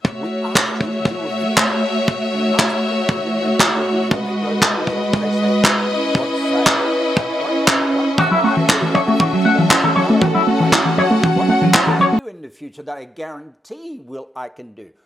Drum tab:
CP |--x---x-|--x---x-|--x---x-|--x---x-|
BD |o-ooo-o-|o-o-o-o-|o-ooo-o-|o-o-o-o-|

CP |--x---x-|--x---x-|
BD |o-ooo-o-|o-o-o-o-|